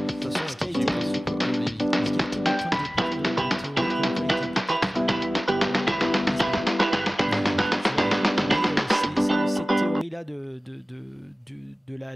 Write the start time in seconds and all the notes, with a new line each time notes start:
Already playing: G3 B3 D4
0.09 kick, closed hi-hat
0.22 G1, closed hi-hat
0.35 snare, closed hi-hat
0.48 closed hi-hat
0.61 F#1, kick, closed hi-hat
0.74 G3 B3 C#4, closed hi-hat
0.87 G1 G3 B3 D4, kick, snare, closed hi-hat
1.01 closed hi-hat
1.14 closed hi-hat
1.27 A1 G3 B3 D4, kick, closed hi-hat
1.40 snare, closed hi-hat
1.54 closed hi-hat
1.67 G1, kick, closed hi-hat
1.80 G3 B3 D4, closed hi-hat
1.93 snare, closed hi-hat
2.06 G1, closed hi-hat
2.19 kick, snare, closed hi-hat
2.32 G1, closed hi-hat
2.46 G5, snare, closed hi-hat
2.59 closed hi-hat
2.72 D#1 B5, snare, closed hi-hat
2.85 closed hi-hat
2.98 E1 G3 B3 E4 G4 B4, kick, snare, closed hi-hat
3.11 muted clean electric guitar stroke, closed hi-hat
3.24 muted clean electric guitar stroke, snare, closed hi-hat
3.37 G1 E4 G4 B4, kick, closed hi-hat
3.50 muted clean electric guitar stroke, snare, closed hi-hat
3.64 muted clean electric guitar stroke, closed hi-hat
3.77 E1 G3 B3 E4 G4 B4, kick, snare, closed hi-hat
3.90 E4 G4 B4, closed hi-hat
4.03 snare, closed hi-hat
4.16 E1, muted clean electric guitar stroke, closed hi-hat
4.29 E4 G4 B4, kick, snare, closed hi-hat
4.43 E1, muted clean electric guitar stroke, closed hi-hat
4.56 muted clean electric guitar stroke, snare, closed hi-hat
4.69 E4 G4 B4, closed hi-hat
4.82 D#1, muted clean electric guitar stroke, kick, snare, closed hi-hat
4.95 G3 B3 E4, muted clean electric guitar stroke, closed hi-hat
5.08 E1 G3 B3 E4 G4 B4, kick, snare, closed hi-hat
5.22 muted clean electric guitar stroke, closed hi-hat
5.35 muted clean electric guitar stroke, snare, closed hi-hat
5.48 G1 G3 B3 E4 G4 B4, closed hi-hat
5.61 muted clean electric guitar stroke, snare, closed hi-hat
5.74 muted clean electric guitar stroke, snare, closed hi-hat
5.87 E1 E4 G4 B4, kick, snare, closed hi-hat
6.00 G3 B3 E4 G4 B4, snare, closed hi-hat
6.14 snare, closed hi-hat
6.27 E1, muted clean electric guitar stroke, snare, closed hi-hat
6.40 E4 G4 B4, kick, snare, closed hi-hat
6.53 E1, muted clean electric guitar stroke, snare, closed hi-hat
6.66 muted clean electric guitar stroke, snare, closed hi-hat
6.79 E4 G4 B4, snare, closed hi-hat
6.92 F#1 E4 G4 B4, snare, closed hi-hat
7.06 muted clean electric guitar stroke, snare, closed hi-hat
7.19 G1 G3 B3 D4 G4 B4, kick, snare, closed hi-hat
7.32 muted clean electric guitar stroke, snare, closed hi-hat
7.45 muted clean electric guitar stroke, snare, closed hi-hat
7.58 A1 D4 G4 B4, kick, snare, closed hi-hat
7.72 muted clean electric guitar stroke, snare, closed hi-hat
7.85 muted clean electric guitar stroke, snare, closed hi-hat
7.98 G1 G3 B3 D4 G4 B4, kick, snare, closed hi-hat
8.11 D4 G4 B4, snare, closed hi-hat
8.25 snare, closed hi-hat
8.38 G1, muted clean electric guitar stroke, snare, closed hi-hat
8.50 D4 G4 B4, kick, snare, closed hi-hat
8.64 G1, muted clean electric guitar stroke, snare, closed hi-hat
8.77 muted clean electric guitar stroke, snare, closed hi-hat
8.90 D4 G4 B4, snare, closed hi-hat
9.03 F#1, muted clean electric guitar stroke, closed hi-hat
9.16 G3 B3 D4, muted clean electric guitar stroke, closed hi-hat
9.29 G3 B3 D4 G4 B4
9.43 muted clean electric guitar stroke
9.56 muted clean electric guitar stroke
9.69 G3 B3 D4 G4 B4
9.82 muted clean electric guitar stroke
9.95 muted clean electric guitar stroke